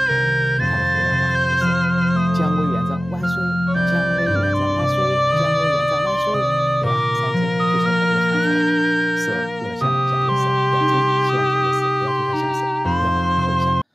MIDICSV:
0, 0, Header, 1, 4, 480
1, 0, Start_track
1, 0, Tempo, 1022147
1, 282, Time_signature, 6, 3, 24, 8
1, 765, Tempo, 1050788
1, 2685, Tempo, 996678
1, 5085, Tempo, 1027397
1, 6489, End_track
2, 0, Start_track
2, 0, Title_t, "Tin whistle"
2, 0, Program_c, 0, 75
2, 0, Note_on_c, 0, 91, 110
2, 280, Note_on_c, 0, 93, 106
2, 287, Note_off_c, 0, 91, 0
2, 635, Note_on_c, 0, 91, 89
2, 642, Note_off_c, 0, 93, 0
2, 758, Note_on_c, 0, 89, 82
2, 765, Note_off_c, 0, 91, 0
2, 1009, Note_on_c, 0, 87, 73
2, 1016, Note_off_c, 0, 89, 0
2, 1369, Note_off_c, 0, 87, 0
2, 1497, Note_on_c, 0, 89, 78
2, 1721, Note_off_c, 0, 89, 0
2, 1733, Note_on_c, 0, 91, 84
2, 1932, Note_on_c, 0, 93, 70
2, 1939, Note_off_c, 0, 91, 0
2, 1969, Note_on_c, 0, 91, 71
2, 1976, Note_off_c, 0, 93, 0
2, 2011, Note_on_c, 0, 89, 68
2, 2018, Note_off_c, 0, 91, 0
2, 2045, Note_on_c, 0, 91, 63
2, 2052, Note_off_c, 0, 89, 0
2, 2093, Note_on_c, 0, 84, 66
2, 2100, Note_off_c, 0, 91, 0
2, 2212, Note_on_c, 0, 86, 71
2, 2219, Note_off_c, 0, 84, 0
2, 2449, Note_on_c, 0, 87, 81
2, 2455, Note_off_c, 0, 86, 0
2, 2797, Note_on_c, 0, 84, 75
2, 2804, Note_off_c, 0, 87, 0
2, 2930, Note_on_c, 0, 87, 80
2, 2937, Note_off_c, 0, 84, 0
2, 3171, Note_off_c, 0, 87, 0
2, 3176, Note_on_c, 0, 86, 86
2, 3394, Note_off_c, 0, 86, 0
2, 3535, Note_on_c, 0, 87, 90
2, 3660, Note_on_c, 0, 89, 85
2, 3667, Note_off_c, 0, 87, 0
2, 3888, Note_on_c, 0, 91, 93
2, 3895, Note_off_c, 0, 89, 0
2, 4424, Note_off_c, 0, 91, 0
2, 4601, Note_on_c, 0, 87, 102
2, 4832, Note_on_c, 0, 84, 92
2, 4839, Note_off_c, 0, 87, 0
2, 5309, Note_on_c, 0, 87, 78
2, 5316, Note_off_c, 0, 84, 0
2, 5549, Note_off_c, 0, 87, 0
2, 5552, Note_on_c, 0, 87, 86
2, 5674, Note_on_c, 0, 84, 74
2, 5681, Note_off_c, 0, 87, 0
2, 5793, Note_on_c, 0, 82, 74
2, 5800, Note_off_c, 0, 84, 0
2, 6034, Note_on_c, 0, 84, 78
2, 6041, Note_off_c, 0, 82, 0
2, 6489, Note_off_c, 0, 84, 0
2, 6489, End_track
3, 0, Start_track
3, 0, Title_t, "Viola"
3, 0, Program_c, 1, 41
3, 0, Note_on_c, 1, 72, 127
3, 42, Note_on_c, 1, 70, 92
3, 49, Note_off_c, 1, 72, 0
3, 281, Note_off_c, 1, 70, 0
3, 285, Note_on_c, 1, 72, 98
3, 1475, Note_off_c, 1, 72, 0
3, 1697, Note_on_c, 1, 73, 57
3, 1730, Note_on_c, 1, 74, 103
3, 1736, Note_off_c, 1, 73, 0
3, 3169, Note_on_c, 1, 70, 110
3, 3176, Note_off_c, 1, 74, 0
3, 4601, Note_on_c, 1, 67, 113
3, 4608, Note_off_c, 1, 70, 0
3, 6036, Note_on_c, 1, 72, 85
3, 6043, Note_off_c, 1, 67, 0
3, 6489, Note_off_c, 1, 72, 0
3, 6489, End_track
4, 0, Start_track
4, 0, Title_t, "Harp"
4, 0, Program_c, 2, 46
4, 0, Note_on_c, 2, 36, 65
4, 0, Note_on_c, 2, 51, 53
4, 45, Note_on_c, 2, 48, 48
4, 68, Note_off_c, 2, 51, 0
4, 285, Note_on_c, 2, 41, 56
4, 306, Note_off_c, 2, 36, 0
4, 306, Note_off_c, 2, 48, 0
4, 518, Note_on_c, 2, 48, 46
4, 759, Note_on_c, 2, 53, 50
4, 1000, Note_on_c, 2, 57, 44
4, 1481, Note_off_c, 2, 53, 0
4, 1487, Note_on_c, 2, 53, 40
4, 1733, Note_on_c, 2, 36, 51
4, 1758, Note_off_c, 2, 41, 0
4, 1758, Note_off_c, 2, 48, 0
4, 1758, Note_off_c, 2, 53, 0
4, 1971, Note_on_c, 2, 43, 42
4, 2214, Note_on_c, 2, 48, 45
4, 2238, Note_off_c, 2, 43, 0
4, 2451, Note_on_c, 2, 51, 48
4, 2474, Note_off_c, 2, 48, 0
4, 2521, Note_off_c, 2, 57, 0
4, 2925, Note_on_c, 2, 48, 47
4, 2952, Note_off_c, 2, 51, 0
4, 3168, Note_on_c, 2, 46, 67
4, 3194, Note_off_c, 2, 36, 0
4, 3194, Note_off_c, 2, 48, 0
4, 3408, Note_on_c, 2, 53, 52
4, 3650, Note_on_c, 2, 58, 61
4, 3890, Note_on_c, 2, 62, 58
4, 4362, Note_off_c, 2, 58, 0
4, 4364, Note_on_c, 2, 58, 58
4, 4599, Note_on_c, 2, 48, 67
4, 4627, Note_off_c, 2, 46, 0
4, 4627, Note_off_c, 2, 53, 0
4, 4839, Note_on_c, 2, 55, 57
4, 5079, Note_on_c, 2, 63, 56
4, 5107, Note_off_c, 2, 62, 0
4, 5321, Note_on_c, 2, 67, 54
4, 5794, Note_off_c, 2, 63, 0
4, 5796, Note_on_c, 2, 63, 50
4, 5888, Note_off_c, 2, 58, 0
4, 6033, Note_on_c, 2, 41, 59
4, 6061, Note_off_c, 2, 48, 0
4, 6061, Note_off_c, 2, 55, 0
4, 6275, Note_on_c, 2, 48, 45
4, 6420, Note_off_c, 2, 67, 0
4, 6489, Note_off_c, 2, 41, 0
4, 6489, Note_off_c, 2, 48, 0
4, 6489, Note_off_c, 2, 63, 0
4, 6489, End_track
0, 0, End_of_file